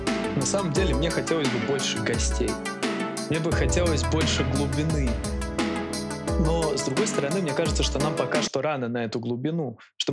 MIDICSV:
0, 0, Header, 1, 6, 480
1, 0, Start_track
1, 0, Tempo, 689655
1, 527, Time_signature, 4, 2, 24, 8
1, 5900, End_track
2, 0, Start_track
2, 0, Title_t, "FM electric piano"
2, 0, Program_c, 0, 5
2, 47, Note_on_c, 0, 64, 98
2, 47, Note_on_c, 0, 67, 90
2, 47, Note_on_c, 0, 69, 90
2, 47, Note_on_c, 0, 76, 107
2, 498, Note_off_c, 0, 64, 0
2, 498, Note_off_c, 0, 67, 0
2, 498, Note_off_c, 0, 69, 0
2, 498, Note_off_c, 0, 76, 0
2, 528, Note_on_c, 0, 67, 87
2, 528, Note_on_c, 0, 69, 90
2, 528, Note_on_c, 0, 73, 106
2, 529, Note_on_c, 0, 64, 94
2, 1939, Note_off_c, 0, 64, 0
2, 1939, Note_off_c, 0, 67, 0
2, 1939, Note_off_c, 0, 69, 0
2, 1939, Note_off_c, 0, 73, 0
2, 1968, Note_on_c, 0, 64, 98
2, 1968, Note_on_c, 0, 67, 91
2, 1968, Note_on_c, 0, 69, 90
2, 1968, Note_on_c, 0, 76, 113
2, 2418, Note_off_c, 0, 76, 0
2, 2419, Note_off_c, 0, 64, 0
2, 2419, Note_off_c, 0, 67, 0
2, 2419, Note_off_c, 0, 69, 0
2, 2447, Note_on_c, 0, 64, 97
2, 2447, Note_on_c, 0, 71, 88
2, 2447, Note_on_c, 0, 74, 108
2, 2448, Note_on_c, 0, 68, 91
2, 3858, Note_off_c, 0, 64, 0
2, 3858, Note_off_c, 0, 68, 0
2, 3858, Note_off_c, 0, 71, 0
2, 3858, Note_off_c, 0, 74, 0
2, 3886, Note_on_c, 0, 76, 109
2, 3887, Note_on_c, 0, 64, 102
2, 3887, Note_on_c, 0, 68, 90
2, 3887, Note_on_c, 0, 71, 91
2, 4338, Note_off_c, 0, 64, 0
2, 4338, Note_off_c, 0, 68, 0
2, 4338, Note_off_c, 0, 71, 0
2, 4338, Note_off_c, 0, 76, 0
2, 4366, Note_on_c, 0, 64, 99
2, 4366, Note_on_c, 0, 68, 88
2, 4366, Note_on_c, 0, 71, 90
2, 4367, Note_on_c, 0, 74, 109
2, 5543, Note_off_c, 0, 64, 0
2, 5543, Note_off_c, 0, 68, 0
2, 5543, Note_off_c, 0, 71, 0
2, 5543, Note_off_c, 0, 74, 0
2, 5567, Note_on_c, 0, 64, 94
2, 5567, Note_on_c, 0, 68, 85
2, 5567, Note_on_c, 0, 71, 87
2, 5567, Note_on_c, 0, 74, 104
2, 5898, Note_off_c, 0, 64, 0
2, 5898, Note_off_c, 0, 68, 0
2, 5898, Note_off_c, 0, 71, 0
2, 5898, Note_off_c, 0, 74, 0
2, 5900, End_track
3, 0, Start_track
3, 0, Title_t, "Analog synth pad"
3, 0, Program_c, 1, 89
3, 0, Note_on_c, 1, 49, 84
3, 0, Note_on_c, 1, 55, 76
3, 0, Note_on_c, 1, 57, 77
3, 0, Note_on_c, 1, 64, 94
3, 508, Note_off_c, 1, 64, 0
3, 526, Note_on_c, 1, 78, 92
3, 2419, Note_off_c, 1, 49, 0
3, 2419, Note_off_c, 1, 55, 0
3, 2419, Note_off_c, 1, 57, 0
3, 2427, Note_off_c, 1, 78, 0
3, 2446, Note_on_c, 1, 50, 84
3, 2447, Note_on_c, 1, 56, 76
3, 2447, Note_on_c, 1, 59, 79
3, 2447, Note_on_c, 1, 64, 95
3, 4348, Note_off_c, 1, 59, 0
3, 5900, Note_off_c, 1, 50, 0
3, 5900, Note_off_c, 1, 56, 0
3, 5900, Note_off_c, 1, 64, 0
3, 5900, End_track
4, 0, Start_track
4, 0, Title_t, "Synth arpeggio sound"
4, 0, Program_c, 2, 84
4, 49, Note_on_c, 2, 57, 107
4, 129, Note_off_c, 2, 57, 0
4, 167, Note_on_c, 2, 69, 103
4, 216, Note_off_c, 2, 69, 0
4, 287, Note_on_c, 2, 57, 77
4, 368, Note_off_c, 2, 57, 0
4, 407, Note_on_c, 2, 64, 79
4, 456, Note_off_c, 2, 64, 0
4, 527, Note_on_c, 2, 57, 104
4, 576, Note_off_c, 2, 57, 0
4, 647, Note_on_c, 2, 64, 77
4, 729, Note_off_c, 2, 64, 0
4, 766, Note_on_c, 2, 57, 103
4, 881, Note_off_c, 2, 57, 0
4, 887, Note_on_c, 2, 67, 105
4, 936, Note_off_c, 2, 67, 0
4, 1007, Note_on_c, 2, 57, 103
4, 1089, Note_off_c, 2, 57, 0
4, 1127, Note_on_c, 2, 69, 101
4, 1176, Note_off_c, 2, 69, 0
4, 1247, Note_on_c, 2, 57, 79
4, 1329, Note_off_c, 2, 57, 0
4, 1368, Note_on_c, 2, 64, 79
4, 1417, Note_off_c, 2, 64, 0
4, 1488, Note_on_c, 2, 57, 102
4, 1537, Note_off_c, 2, 57, 0
4, 1609, Note_on_c, 2, 64, 79
4, 1689, Note_off_c, 2, 64, 0
4, 1729, Note_on_c, 2, 57, 100
4, 1842, Note_off_c, 2, 57, 0
4, 1849, Note_on_c, 2, 67, 107
4, 1897, Note_off_c, 2, 67, 0
4, 1968, Note_on_c, 2, 57, 101
4, 2049, Note_off_c, 2, 57, 0
4, 2088, Note_on_c, 2, 69, 104
4, 2137, Note_off_c, 2, 69, 0
4, 2209, Note_on_c, 2, 57, 78
4, 2290, Note_off_c, 2, 57, 0
4, 2329, Note_on_c, 2, 64, 77
4, 2377, Note_off_c, 2, 64, 0
4, 2449, Note_on_c, 2, 56, 101
4, 2497, Note_off_c, 2, 56, 0
4, 2569, Note_on_c, 2, 62, 77
4, 2649, Note_off_c, 2, 62, 0
4, 2689, Note_on_c, 2, 56, 105
4, 2802, Note_off_c, 2, 56, 0
4, 2808, Note_on_c, 2, 64, 107
4, 2857, Note_off_c, 2, 64, 0
4, 2928, Note_on_c, 2, 56, 105
4, 3009, Note_off_c, 2, 56, 0
4, 3049, Note_on_c, 2, 68, 104
4, 3097, Note_off_c, 2, 68, 0
4, 3168, Note_on_c, 2, 56, 78
4, 3249, Note_off_c, 2, 56, 0
4, 3288, Note_on_c, 2, 62, 82
4, 3336, Note_off_c, 2, 62, 0
4, 3408, Note_on_c, 2, 56, 103
4, 3456, Note_off_c, 2, 56, 0
4, 3527, Note_on_c, 2, 62, 79
4, 3609, Note_off_c, 2, 62, 0
4, 3647, Note_on_c, 2, 56, 103
4, 3761, Note_off_c, 2, 56, 0
4, 3768, Note_on_c, 2, 64, 103
4, 3816, Note_off_c, 2, 64, 0
4, 3887, Note_on_c, 2, 56, 106
4, 3968, Note_off_c, 2, 56, 0
4, 4008, Note_on_c, 2, 68, 107
4, 4056, Note_off_c, 2, 68, 0
4, 4128, Note_on_c, 2, 56, 78
4, 4209, Note_off_c, 2, 56, 0
4, 4249, Note_on_c, 2, 62, 79
4, 4297, Note_off_c, 2, 62, 0
4, 4367, Note_on_c, 2, 56, 105
4, 4416, Note_off_c, 2, 56, 0
4, 4487, Note_on_c, 2, 62, 80
4, 4569, Note_off_c, 2, 62, 0
4, 4608, Note_on_c, 2, 56, 107
4, 4722, Note_off_c, 2, 56, 0
4, 4728, Note_on_c, 2, 64, 105
4, 4776, Note_off_c, 2, 64, 0
4, 4848, Note_on_c, 2, 56, 105
4, 4929, Note_off_c, 2, 56, 0
4, 4968, Note_on_c, 2, 68, 102
4, 5016, Note_off_c, 2, 68, 0
4, 5088, Note_on_c, 2, 56, 79
4, 5169, Note_off_c, 2, 56, 0
4, 5209, Note_on_c, 2, 62, 77
4, 5257, Note_off_c, 2, 62, 0
4, 5329, Note_on_c, 2, 56, 100
4, 5377, Note_off_c, 2, 56, 0
4, 5449, Note_on_c, 2, 62, 77
4, 5529, Note_off_c, 2, 62, 0
4, 5569, Note_on_c, 2, 56, 103
4, 5682, Note_off_c, 2, 56, 0
4, 5689, Note_on_c, 2, 64, 105
4, 5737, Note_off_c, 2, 64, 0
4, 5808, Note_on_c, 2, 56, 103
4, 5889, Note_off_c, 2, 56, 0
4, 5900, End_track
5, 0, Start_track
5, 0, Title_t, "Picked electric bass"
5, 0, Program_c, 3, 34
5, 0, Note_on_c, 3, 33, 89
5, 2423, Note_off_c, 3, 33, 0
5, 2448, Note_on_c, 3, 28, 89
5, 5900, Note_off_c, 3, 28, 0
5, 5900, End_track
6, 0, Start_track
6, 0, Title_t, "Drums"
6, 48, Note_on_c, 9, 38, 123
6, 48, Note_on_c, 9, 42, 77
6, 48, Note_on_c, 9, 54, 40
6, 118, Note_off_c, 9, 38, 0
6, 118, Note_off_c, 9, 42, 0
6, 118, Note_off_c, 9, 54, 0
6, 169, Note_on_c, 9, 42, 35
6, 238, Note_off_c, 9, 42, 0
6, 288, Note_on_c, 9, 42, 76
6, 288, Note_on_c, 9, 54, 67
6, 357, Note_off_c, 9, 42, 0
6, 357, Note_off_c, 9, 54, 0
6, 407, Note_on_c, 9, 42, 51
6, 407, Note_on_c, 9, 54, 28
6, 477, Note_off_c, 9, 42, 0
6, 477, Note_off_c, 9, 54, 0
6, 527, Note_on_c, 9, 36, 117
6, 528, Note_on_c, 9, 42, 77
6, 528, Note_on_c, 9, 54, 40
6, 597, Note_off_c, 9, 36, 0
6, 598, Note_off_c, 9, 42, 0
6, 598, Note_off_c, 9, 54, 0
6, 648, Note_on_c, 9, 42, 35
6, 648, Note_on_c, 9, 54, 28
6, 718, Note_off_c, 9, 42, 0
6, 718, Note_off_c, 9, 54, 0
6, 768, Note_on_c, 9, 42, 77
6, 768, Note_on_c, 9, 54, 69
6, 838, Note_off_c, 9, 42, 0
6, 838, Note_off_c, 9, 54, 0
6, 887, Note_on_c, 9, 42, 52
6, 887, Note_on_c, 9, 54, 30
6, 957, Note_off_c, 9, 42, 0
6, 957, Note_off_c, 9, 54, 0
6, 1007, Note_on_c, 9, 38, 113
6, 1007, Note_on_c, 9, 42, 75
6, 1007, Note_on_c, 9, 54, 40
6, 1076, Note_off_c, 9, 38, 0
6, 1076, Note_off_c, 9, 42, 0
6, 1076, Note_off_c, 9, 54, 0
6, 1246, Note_on_c, 9, 42, 74
6, 1246, Note_on_c, 9, 54, 67
6, 1316, Note_off_c, 9, 42, 0
6, 1316, Note_off_c, 9, 54, 0
6, 1367, Note_on_c, 9, 42, 50
6, 1367, Note_on_c, 9, 54, 30
6, 1436, Note_off_c, 9, 42, 0
6, 1436, Note_off_c, 9, 54, 0
6, 1487, Note_on_c, 9, 36, 120
6, 1487, Note_on_c, 9, 42, 76
6, 1487, Note_on_c, 9, 54, 38
6, 1556, Note_off_c, 9, 42, 0
6, 1556, Note_off_c, 9, 54, 0
6, 1557, Note_off_c, 9, 36, 0
6, 1607, Note_on_c, 9, 42, 36
6, 1607, Note_on_c, 9, 54, 27
6, 1677, Note_off_c, 9, 42, 0
6, 1677, Note_off_c, 9, 54, 0
6, 1726, Note_on_c, 9, 42, 77
6, 1726, Note_on_c, 9, 54, 69
6, 1795, Note_off_c, 9, 42, 0
6, 1795, Note_off_c, 9, 54, 0
6, 1847, Note_on_c, 9, 42, 51
6, 1847, Note_on_c, 9, 54, 29
6, 1917, Note_off_c, 9, 42, 0
6, 1917, Note_off_c, 9, 54, 0
6, 1967, Note_on_c, 9, 38, 118
6, 1967, Note_on_c, 9, 42, 76
6, 1967, Note_on_c, 9, 54, 40
6, 2037, Note_off_c, 9, 38, 0
6, 2037, Note_off_c, 9, 42, 0
6, 2037, Note_off_c, 9, 54, 0
6, 2086, Note_on_c, 9, 42, 34
6, 2156, Note_off_c, 9, 42, 0
6, 2206, Note_on_c, 9, 42, 78
6, 2206, Note_on_c, 9, 54, 72
6, 2276, Note_off_c, 9, 42, 0
6, 2276, Note_off_c, 9, 54, 0
6, 2327, Note_on_c, 9, 42, 51
6, 2327, Note_on_c, 9, 54, 29
6, 2396, Note_off_c, 9, 42, 0
6, 2396, Note_off_c, 9, 54, 0
6, 2447, Note_on_c, 9, 36, 118
6, 2447, Note_on_c, 9, 42, 77
6, 2447, Note_on_c, 9, 54, 41
6, 2517, Note_off_c, 9, 36, 0
6, 2517, Note_off_c, 9, 42, 0
6, 2517, Note_off_c, 9, 54, 0
6, 2568, Note_on_c, 9, 42, 37
6, 2568, Note_on_c, 9, 54, 30
6, 2637, Note_off_c, 9, 42, 0
6, 2637, Note_off_c, 9, 54, 0
6, 2688, Note_on_c, 9, 42, 81
6, 2688, Note_on_c, 9, 54, 73
6, 2758, Note_off_c, 9, 42, 0
6, 2758, Note_off_c, 9, 54, 0
6, 2809, Note_on_c, 9, 42, 53
6, 2809, Note_on_c, 9, 54, 32
6, 2878, Note_off_c, 9, 42, 0
6, 2878, Note_off_c, 9, 54, 0
6, 2929, Note_on_c, 9, 38, 113
6, 2929, Note_on_c, 9, 42, 75
6, 2929, Note_on_c, 9, 54, 41
6, 2999, Note_off_c, 9, 38, 0
6, 2999, Note_off_c, 9, 42, 0
6, 2999, Note_off_c, 9, 54, 0
6, 3170, Note_on_c, 9, 42, 75
6, 3170, Note_on_c, 9, 54, 72
6, 3240, Note_off_c, 9, 42, 0
6, 3240, Note_off_c, 9, 54, 0
6, 3289, Note_on_c, 9, 42, 52
6, 3289, Note_on_c, 9, 54, 31
6, 3359, Note_off_c, 9, 42, 0
6, 3359, Note_off_c, 9, 54, 0
6, 3408, Note_on_c, 9, 36, 116
6, 3408, Note_on_c, 9, 42, 78
6, 3408, Note_on_c, 9, 54, 41
6, 3477, Note_off_c, 9, 36, 0
6, 3478, Note_off_c, 9, 42, 0
6, 3478, Note_off_c, 9, 54, 0
6, 3528, Note_on_c, 9, 38, 35
6, 3528, Note_on_c, 9, 42, 36
6, 3528, Note_on_c, 9, 54, 28
6, 3598, Note_off_c, 9, 38, 0
6, 3598, Note_off_c, 9, 42, 0
6, 3598, Note_off_c, 9, 54, 0
6, 3648, Note_on_c, 9, 36, 59
6, 3649, Note_on_c, 9, 42, 79
6, 3649, Note_on_c, 9, 54, 73
6, 3718, Note_off_c, 9, 36, 0
6, 3718, Note_off_c, 9, 42, 0
6, 3718, Note_off_c, 9, 54, 0
6, 3769, Note_on_c, 9, 42, 51
6, 3769, Note_on_c, 9, 54, 31
6, 3839, Note_off_c, 9, 42, 0
6, 3839, Note_off_c, 9, 54, 0
6, 3889, Note_on_c, 9, 38, 115
6, 3889, Note_on_c, 9, 42, 80
6, 3889, Note_on_c, 9, 54, 43
6, 3959, Note_off_c, 9, 38, 0
6, 3959, Note_off_c, 9, 42, 0
6, 3959, Note_off_c, 9, 54, 0
6, 4008, Note_on_c, 9, 42, 36
6, 4078, Note_off_c, 9, 42, 0
6, 4129, Note_on_c, 9, 42, 79
6, 4129, Note_on_c, 9, 54, 74
6, 4199, Note_off_c, 9, 42, 0
6, 4199, Note_off_c, 9, 54, 0
6, 4249, Note_on_c, 9, 42, 53
6, 4249, Note_on_c, 9, 54, 31
6, 4319, Note_off_c, 9, 42, 0
6, 4319, Note_off_c, 9, 54, 0
6, 4368, Note_on_c, 9, 36, 121
6, 4370, Note_on_c, 9, 42, 81
6, 4370, Note_on_c, 9, 54, 43
6, 4437, Note_off_c, 9, 36, 0
6, 4439, Note_off_c, 9, 42, 0
6, 4439, Note_off_c, 9, 54, 0
6, 4489, Note_on_c, 9, 42, 38
6, 4489, Note_on_c, 9, 54, 30
6, 4559, Note_off_c, 9, 42, 0
6, 4559, Note_off_c, 9, 54, 0
6, 4609, Note_on_c, 9, 42, 83
6, 4609, Note_on_c, 9, 54, 73
6, 4678, Note_off_c, 9, 42, 0
6, 4678, Note_off_c, 9, 54, 0
6, 4729, Note_on_c, 9, 42, 54
6, 4729, Note_on_c, 9, 54, 31
6, 4798, Note_off_c, 9, 42, 0
6, 4798, Note_off_c, 9, 54, 0
6, 4849, Note_on_c, 9, 38, 116
6, 4849, Note_on_c, 9, 42, 81
6, 4849, Note_on_c, 9, 54, 42
6, 4919, Note_off_c, 9, 38, 0
6, 4919, Note_off_c, 9, 42, 0
6, 4919, Note_off_c, 9, 54, 0
6, 4968, Note_on_c, 9, 42, 39
6, 4968, Note_on_c, 9, 54, 30
6, 5038, Note_off_c, 9, 42, 0
6, 5038, Note_off_c, 9, 54, 0
6, 5088, Note_on_c, 9, 42, 78
6, 5088, Note_on_c, 9, 54, 70
6, 5158, Note_off_c, 9, 42, 0
6, 5158, Note_off_c, 9, 54, 0
6, 5209, Note_on_c, 9, 42, 55
6, 5209, Note_on_c, 9, 54, 31
6, 5278, Note_off_c, 9, 42, 0
6, 5278, Note_off_c, 9, 54, 0
6, 5328, Note_on_c, 9, 36, 113
6, 5328, Note_on_c, 9, 42, 82
6, 5328, Note_on_c, 9, 54, 43
6, 5397, Note_off_c, 9, 36, 0
6, 5397, Note_off_c, 9, 42, 0
6, 5397, Note_off_c, 9, 54, 0
6, 5448, Note_on_c, 9, 42, 39
6, 5448, Note_on_c, 9, 54, 29
6, 5518, Note_off_c, 9, 42, 0
6, 5518, Note_off_c, 9, 54, 0
6, 5569, Note_on_c, 9, 38, 36
6, 5569, Note_on_c, 9, 42, 81
6, 5569, Note_on_c, 9, 54, 73
6, 5638, Note_off_c, 9, 38, 0
6, 5638, Note_off_c, 9, 42, 0
6, 5638, Note_off_c, 9, 54, 0
6, 5688, Note_on_c, 9, 42, 53
6, 5688, Note_on_c, 9, 54, 32
6, 5758, Note_off_c, 9, 42, 0
6, 5758, Note_off_c, 9, 54, 0
6, 5809, Note_on_c, 9, 38, 120
6, 5809, Note_on_c, 9, 42, 79
6, 5809, Note_on_c, 9, 54, 43
6, 5878, Note_off_c, 9, 38, 0
6, 5878, Note_off_c, 9, 42, 0
6, 5878, Note_off_c, 9, 54, 0
6, 5900, End_track
0, 0, End_of_file